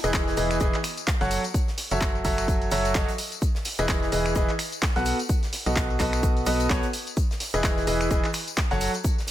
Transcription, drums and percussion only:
0.04 closed hi-hat, tambourine
0.13 kick, snare, clap, closed hi-hat, tambourine, shaker
0.28 snare, tambourine
0.37 open hi-hat, tambourine, shaker
0.50 finger snap, closed hi-hat, tambourine
0.60 kick, closed hi-hat, tambourine, shaker
0.74 clap, closed hi-hat, tambourine
0.84 finger snap, open hi-hat, tambourine, shaker
0.97 closed hi-hat, tambourine
1.07 kick, snare, clap, closed hi-hat, tambourine, shaker
1.21 snare, closed hi-hat, tambourine
1.31 open hi-hat, tambourine, shaker
1.44 closed hi-hat, tambourine
1.54 kick, closed hi-hat, tambourine, shaker
1.68 snare, tambourine
1.78 snare, open hi-hat, tambourine, shaker
1.91 closed hi-hat, tambourine
2.01 kick, snare, clap, closed hi-hat, tambourine, shaker
2.15 tambourine
2.24 kick, open hi-hat, tambourine, shaker
2.38 finger snap, closed hi-hat, tambourine
2.48 kick, closed hi-hat, tambourine, shaker
2.62 closed hi-hat, tambourine
2.71 open hi-hat, tambourine, shaker
2.85 closed hi-hat, tambourine
2.95 kick, snare, clap, closed hi-hat, tambourine, shaker
3.08 closed hi-hat, tambourine
3.18 open hi-hat, tambourine, shaker
3.32 closed hi-hat, tambourine
3.42 kick, closed hi-hat, tambourine, shaker
3.55 snare, tambourine
3.65 snare, open hi-hat, tambourine
3.78 closed hi-hat, tambourine
3.88 kick, snare, clap, closed hi-hat, tambourine, shaker
4.03 snare, tambourine
4.12 open hi-hat, tambourine, shaker
4.25 finger snap, closed hi-hat, tambourine
4.35 kick, closed hi-hat, tambourine, shaker
4.49 clap, closed hi-hat, tambourine
4.59 finger snap, open hi-hat, tambourine, shaker
4.72 closed hi-hat, tambourine
4.82 kick, snare, clap, closed hi-hat, tambourine, shaker
4.96 snare, closed hi-hat, tambourine
5.05 open hi-hat, tambourine, shaker
5.19 closed hi-hat, tambourine
5.29 kick, closed hi-hat, tambourine, shaker
5.43 snare, closed hi-hat, tambourine
5.53 snare, open hi-hat, tambourine, shaker
5.66 closed hi-hat, tambourine
5.76 kick, snare, clap, closed hi-hat, shaker
5.90 tambourine
5.99 kick, clap, open hi-hat, tambourine, shaker
6.13 finger snap, closed hi-hat, tambourine
6.23 kick, closed hi-hat, tambourine, shaker
6.37 closed hi-hat, tambourine
6.46 open hi-hat, tambourine, shaker
6.60 closed hi-hat, tambourine
6.70 kick, snare, clap, closed hi-hat, tambourine, shaker
6.83 closed hi-hat, tambourine
6.93 open hi-hat, tambourine, shaker
7.07 closed hi-hat, tambourine
7.17 kick, closed hi-hat, tambourine, shaker
7.31 snare, tambourine
7.40 snare, open hi-hat, tambourine
7.54 closed hi-hat, tambourine
7.64 kick, snare, clap, closed hi-hat, tambourine, shaker
7.77 snare, tambourine
7.87 open hi-hat, tambourine, shaker
8.01 finger snap, closed hi-hat, tambourine
8.11 kick, closed hi-hat, tambourine, shaker
8.24 clap, closed hi-hat, tambourine
8.33 finger snap, open hi-hat, tambourine, shaker
8.48 closed hi-hat, tambourine
8.57 kick, snare, clap, closed hi-hat, tambourine, shaker
8.71 snare, closed hi-hat, tambourine
8.81 open hi-hat, tambourine, shaker
8.94 closed hi-hat, tambourine
9.04 kick, closed hi-hat, tambourine, shaker
9.18 snare, tambourine
9.27 snare, tambourine

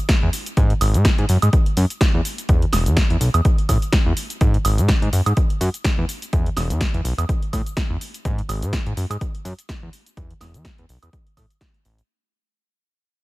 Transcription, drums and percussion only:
0.09 kick, snare, closed hi-hat, shaker
0.33 open hi-hat, shaker
0.46 closed hi-hat, shaker
0.57 kick, closed hi-hat, shaker
0.70 closed hi-hat
0.81 open hi-hat, high woodblock, shaker
0.94 closed hi-hat, shaker
1.05 kick, snare, closed hi-hat, shaker
1.18 closed hi-hat
1.29 open hi-hat, shaker
1.42 closed hi-hat, high woodblock, shaker
1.53 kick, closed hi-hat, shaker
1.66 closed hi-hat
1.77 open hi-hat, shaker
1.90 closed hi-hat, shaker
2.01 kick, snare, closed hi-hat, shaker
2.25 open hi-hat, shaker
2.38 closed hi-hat, shaker
2.49 kick, closed hi-hat, shaker
2.62 closed hi-hat
2.73 snare, open hi-hat, high woodblock, shaker
2.86 closed hi-hat, shaker
2.97 kick, snare, closed hi-hat, shaker
3.10 closed hi-hat
3.21 open hi-hat, shaker
3.34 closed hi-hat, high woodblock, shaker
3.45 kick, closed hi-hat, shaker
3.58 closed hi-hat
3.69 kick, open hi-hat, high woodblock, shaker
3.82 closed hi-hat, shaker
3.92 kick, snare, closed hi-hat, shaker
4.17 open hi-hat, shaker
4.30 closed hi-hat, shaker
4.41 kick, closed hi-hat, shaker
4.54 closed hi-hat
4.65 open hi-hat, high woodblock, shaker
4.78 closed hi-hat, shaker
4.88 kick, snare, closed hi-hat, shaker
5.02 closed hi-hat
5.13 open hi-hat, shaker
5.26 closed hi-hat, high woodblock, shaker
5.37 kick, closed hi-hat, shaker
5.50 closed hi-hat
5.61 open hi-hat, shaker
5.74 closed hi-hat, shaker
5.84 kick, snare, closed hi-hat, shaker
6.09 open hi-hat, shaker
6.22 closed hi-hat, shaker
6.33 kick, closed hi-hat, shaker
6.46 closed hi-hat
6.57 snare, open hi-hat, high woodblock, shaker
6.70 closed hi-hat, shaker
6.81 kick, snare, closed hi-hat, shaker
6.94 closed hi-hat
7.05 open hi-hat, shaker
7.18 closed hi-hat, high woodblock, shaker
7.29 kick, closed hi-hat, shaker
7.42 closed hi-hat
7.53 kick, open hi-hat, high woodblock, shaker
7.66 closed hi-hat, shaker
7.77 kick, snare, closed hi-hat, shaker
8.01 open hi-hat, shaker
8.14 closed hi-hat, shaker
8.25 kick, closed hi-hat, shaker
8.38 closed hi-hat
8.49 open hi-hat, high woodblock, shaker
8.62 closed hi-hat, shaker
8.73 kick, snare, closed hi-hat, shaker
8.87 closed hi-hat
8.97 open hi-hat, shaker
9.11 closed hi-hat, high woodblock, shaker
9.21 kick, closed hi-hat, shaker
9.35 closed hi-hat
9.45 open hi-hat, shaker
9.59 closed hi-hat, shaker
9.69 kick, snare, closed hi-hat, shaker
9.93 open hi-hat, shaker
10.06 closed hi-hat, shaker
10.17 kick, closed hi-hat, shaker
10.30 closed hi-hat
10.41 snare, open hi-hat, high woodblock, shaker
10.54 closed hi-hat, shaker
10.65 kick, snare, closed hi-hat, shaker
10.78 closed hi-hat
10.89 open hi-hat, shaker
11.03 closed hi-hat, high woodblock, shaker
11.13 kick, closed hi-hat, shaker
11.27 closed hi-hat
11.37 kick, open hi-hat, high woodblock, shaker
11.50 closed hi-hat, shaker
11.61 kick, snare, closed hi-hat
11.74 closed hi-hat
11.85 open hi-hat, shaker
11.98 closed hi-hat, shaker

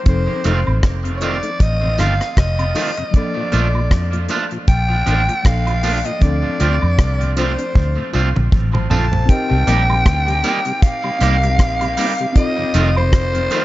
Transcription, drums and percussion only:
0.06 kick, closed hi-hat
0.44 closed hi-hat, tambourine
0.67 high woodblock
0.83 kick, cross-stick, closed hi-hat
1.05 closed hi-hat
1.21 closed hi-hat, tambourine
1.43 closed hi-hat
1.60 kick, closed hi-hat
1.98 cross-stick, closed hi-hat, tambourine
2.21 cross-stick, closed hi-hat
2.37 kick, cross-stick, closed hi-hat
2.59 closed hi-hat, high woodblock
2.75 open hi-hat, tambourine
2.97 closed hi-hat
3.14 kick, closed hi-hat
3.52 closed hi-hat, tambourine
3.75 high woodblock
3.91 kick, cross-stick, closed hi-hat
4.13 closed hi-hat
4.28 closed hi-hat, tambourine
4.51 closed hi-hat
4.68 kick, closed hi-hat
5.07 closed hi-hat, tambourine
5.29 closed hi-hat
5.45 kick, cross-stick, closed hi-hat
5.67 closed hi-hat, high woodblock
5.83 open hi-hat, tambourine
6.05 closed hi-hat
6.21 kick, closed hi-hat
6.60 closed hi-hat, tambourine
6.82 high woodblock
6.99 kick, cross-stick, closed hi-hat
7.21 closed hi-hat
7.37 closed hi-hat, tambourine
7.59 closed hi-hat
7.75 kick, high tom
8.13 tambourine
8.36 mid tom
8.52 kick, mid tom
8.73 mid tom, high woodblock
8.91 floor tom, tambourine
9.13 floor tom
9.29 kick, closed hi-hat
9.67 closed hi-hat, tambourine
9.90 high woodblock
10.06 kick, cross-stick, closed hi-hat
10.28 closed hi-hat
10.43 closed hi-hat, tambourine
10.65 closed hi-hat
10.82 kick, closed hi-hat
11.04 high woodblock
11.20 cross-stick, closed hi-hat, tambourine
11.43 closed hi-hat
11.59 kick, cross-stick, closed hi-hat
11.81 closed hi-hat, high woodblock
11.97 open hi-hat, tambourine
12.19 closed hi-hat
12.35 kick, closed hi-hat
12.74 closed hi-hat, tambourine
12.96 high woodblock
13.13 kick, cross-stick, closed hi-hat
13.35 closed hi-hat
13.50 closed hi-hat, tambourine

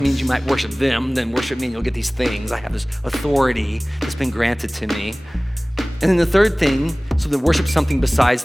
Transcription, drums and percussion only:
0.05 crash
0.27 open hi-hat
0.49 snare
0.71 open hi-hat
1.15 open hi-hat
1.37 snare
1.59 open hi-hat
2.04 open hi-hat
2.26 snare
2.48 open hi-hat
2.92 open hi-hat
3.14 snare
3.36 open hi-hat
3.80 open hi-hat
4.02 snare
4.24 open hi-hat
4.68 open hi-hat
4.90 snare
5.12 open hi-hat
5.57 open hi-hat
5.79 snare
6.01 open hi-hat
6.45 open hi-hat
6.67 snare
6.89 open hi-hat
7.11 kick
7.24 closed hi-hat
7.33 open hi-hat
7.46 closed hi-hat
7.55 snare
7.68 closed hi-hat, claves
7.77 open hi-hat
7.91 closed hi-hat, claves
8.13 closed hi-hat
8.21 kick, open hi-hat, claves

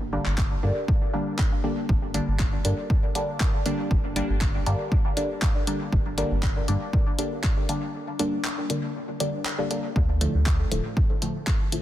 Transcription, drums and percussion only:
0.26 clap
0.38 kick, clap
0.88 kick
1.39 kick, clap
1.89 kick
2.14 closed hi-hat
2.40 kick, clap
2.65 closed hi-hat
2.90 kick
3.15 closed hi-hat
3.40 kick, clap
3.66 closed hi-hat
3.91 kick
4.16 closed hi-hat
4.41 kick, clap
4.66 closed hi-hat
4.92 kick
5.17 closed hi-hat
5.42 kick, clap
5.67 closed hi-hat
5.93 kick
6.18 closed hi-hat
6.43 kick, clap
6.68 closed hi-hat
6.93 kick
7.19 closed hi-hat
7.44 kick, clap
7.69 closed hi-hat
8.19 closed hi-hat
8.45 clap
8.70 closed hi-hat
9.20 closed hi-hat
9.45 clap
9.71 closed hi-hat
9.96 kick
10.21 closed hi-hat
10.46 kick, clap
10.72 closed hi-hat
10.97 kick
11.22 closed hi-hat
11.47 kick, clap
11.72 closed hi-hat

